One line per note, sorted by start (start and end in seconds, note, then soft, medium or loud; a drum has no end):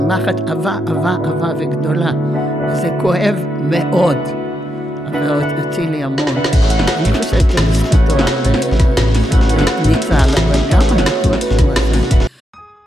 0.00 0.91 A2 medium
0.00 0.97 A3 medium
0.00 0.91 B3 medium
0.00 0.91 C#4 medium
0.00 0.97 E4 medium
0.00 5.79 E4 medium
0.00 5.79 F#4 medium
0.00 0.95 B4 medium
0.00 0.97 C#5 medium
0.00 0.96 F#5 medium
0.93 1.17 D3 medium
0.93 5.79 D3 medium
0.93 5.79 A3 medium
0.93 5.79 B3 medium
0.93 1.19 D4 medium
0.93 1.19 B4 medium
0.93 1.20 E5 medium
0.93 1.20 F#5 medium
1.19 2.31 D3 medium
1.19 2.32 D4 medium
1.19 2.32 B4 medium
1.19 2.33 E5 medium
1.24 2.34 F#5 medium
2.33 2.57 D3 medium
2.33 2.58 D4 medium
2.33 2.59 B4 medium
2.33 2.59 E5 medium
2.33 2.59 F#5 medium
2.58 3.71 D3 medium
2.58 3.71 D4 medium
2.58 3.72 B4 medium
2.58 3.73 E5 medium
2.64 3.73 F#5 medium
3.72 3.96 D3 medium
3.72 3.98 D4 medium
3.72 3.98 B4 medium
3.72 3.99 E5 medium
3.72 3.99 F#5 medium
3.98 5.10 D3 medium
3.98 5.11 D4 medium
3.98 5.11 B4 medium
3.98 5.12 E5 medium
4.03 5.13 F#5 medium
5.12 5.36 D3 medium
5.12 5.37 D4 medium
5.12 5.38 B4 medium
5.12 5.38 E5 medium
5.12 5.38 F#5 medium
5.37 6.32 D3 medium
5.37 6.33 D4 medium
5.37 6.34 B4 medium
5.37 6.34 E5 medium
5.42 6.35 F#5 medium
6.18 snare medium
6.27 snare medium
6.34 6.50 D3 medium
6.34 6.51 D4 medium
6.34 6.51 B4 medium
6.34 6.51 E5 medium
6.34 6.52 F#5 medium
6.44 snare medium
6.52 6.81 A1 loud
6.52 6.75 A3 medium
6.52 12.27 B3 medium
6.52 12.07 C#4 medium
6.52 6.77 E4 medium
6.52 12.27 F#4 medium
6.52 6.77 B4 medium
6.52 6.78 C#5 medium
6.52 6.78 F#5 medium
6.52 kick loud
6.52 closed hi-hat medium
6.52 crash loud
6.62 snare medium
6.70 7.06 F#5 loud
6.70 closed hi-hat medium
6.77 6.87 F#1 medium
6.77 7.89 A3 medium
6.77 7.90 E4 medium
6.77 7.90 B4 medium
6.77 snare medium
6.81 7.91 C#5 medium
6.81 7.92 F#5 medium
6.87 snare loud
6.87 closed hi-hat medium
6.97 snare soft
7.05 7.13 A1 medium
7.05 7.56 E5 loud
7.05 closed hi-hat medium
7.14 snare soft
7.22 closed hi-hat loud
7.22 closed hi-hat medium
7.32 7.39 A1 loud
7.32 snare soft
7.40 kick loud
7.40 closed hi-hat medium
7.49 snare soft
7.57 7.83 A1 loud
7.57 7.93 E5 loud
7.57 snare loud
7.57 closed hi-hat loud
7.57 closed hi-hat medium
7.67 snare soft
7.75 snare medium
7.75 closed hi-hat medium
7.84 snare soft
7.91 8.20 A1 loud
7.91 8.15 A3 medium
7.91 8.16 E4 medium
7.91 8.17 B4 medium
7.91 8.09 C#5 loud
7.91 8.17 C#5 medium
7.91 8.17 F#5 medium
7.91 kick loud
7.91 closed hi-hat medium
8.09 8.63 C#5 loud
8.09 closed hi-hat medium
8.16 8.26 F#1 medium
8.16 9.29 A3 medium
8.16 9.29 E4 medium
8.16 9.30 B4 medium
8.16 snare soft
8.16 snare medium
8.20 9.31 C#5 medium
8.20 9.31 F#5 loud
8.27 snare loud
8.27 closed hi-hat medium
8.37 snare medium
8.45 8.53 A1 medium
8.45 closed hi-hat medium
8.54 snare soft
8.62 9.14 B4 medium
8.62 closed hi-hat loud
8.62 closed hi-hat medium
8.71 8.79 A1 loud
8.71 snare soft
8.80 kick loud
8.80 snare soft
8.80 closed hi-hat medium
8.97 9.22 A1 loud
8.97 snare loud
8.97 closed hi-hat medium
8.97 closed hi-hat loud
9.06 snare soft
9.14 snare soft
9.14 closed hi-hat medium
9.14 open hi-hat medium
9.24 snare soft
9.31 9.60 A1 loud
9.31 9.55 A3 medium
9.31 9.56 E4 medium
9.31 9.56 B4 medium
9.31 9.57 C#5 medium
9.31 9.57 F#5 loud
9.31 kick loud
9.31 closed hi-hat medium
9.41 snare medium
9.49 9.82 F#5 loud
9.49 closed hi-hat medium
9.56 9.66 F#1 medium
9.56 10.68 A3 medium
9.56 10.69 E4 medium
9.56 10.70 B4 medium
9.56 10.70 C#5 medium
9.56 snare medium
9.61 10.71 F#5 loud
9.67 snare loud
9.67 closed hi-hat medium
9.76 snare soft
9.84 9.93 A1 medium
9.84 10.33 E5 loud
9.84 closed hi-hat medium
9.94 snare soft
10.02 closed hi-hat medium
10.11 10.18 A1 loud
10.11 snare soft
10.19 kick loud
10.19 snare medium
10.19 closed hi-hat medium
10.24 snare medium
10.24 closed hi-hat medium
10.28 snare medium
10.28 closed hi-hat medium
10.33 snare medium
10.33 closed hi-hat medium
10.37 10.62 A1 loud
10.37 10.73 E5 loud
10.37 snare loud
10.37 closed hi-hat medium
10.46 snare soft
10.54 snare loud
10.54 closed hi-hat medium
10.63 snare soft
10.70 11.00 A1 loud
10.70 10.94 A3 medium
10.70 10.95 E4 medium
10.70 10.96 B4 medium
10.70 10.89 C#5 loud
10.70 10.96 C#5 medium
10.70 10.97 F#5 loud
10.70 kick loud
10.70 closed hi-hat medium
10.81 snare loud
10.81 closed hi-hat medium
10.89 11.43 C#5 loud
10.89 snare soft
10.89 closed hi-hat medium
10.95 11.06 F#1 medium
10.95 12.08 A3 medium
10.95 12.08 E4 medium
10.95 12.09 B4 medium
10.95 snare medium
10.95 closed hi-hat medium
10.99 12.10 C#5 medium
10.99 12.10 F#5 loud
11.06 snare loud
11.06 closed hi-hat medium
11.15 snare medium
11.24 11.32 A1 medium
11.24 kick medium
11.24 closed hi-hat medium
11.33 snare soft
11.41 11.94 B4 medium
11.41 closed hi-hat medium
11.50 11.75 A1 medium
11.50 snare soft
11.59 kick loud
11.59 snare soft
11.59 closed hi-hat medium
11.76 12.01 A1 medium
11.76 snare loud
11.76 closed hi-hat medium
11.85 snare soft
11.93 snare soft
11.93 closed hi-hat medium
11.93 open hi-hat medium
12.03 snare soft
12.10 12.27 D1 loud
12.10 12.27 D3 medium
12.10 12.27 D4 medium
12.10 12.27 E4 medium
12.10 12.27 B4 medium
12.10 12.27 E5 medium
12.10 12.27 F#5 loud
12.10 kick loud
12.10 closed hi-hat medium
12.20 snare medium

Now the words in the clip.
מחט עבה, עבה, עבה וגדולה, וזה כואב מאוד. והוציא לי המון. אני חושבת שבזכותו הרבה, הרבה ניצל, אבל גם הניתוח שהוא עשה לי.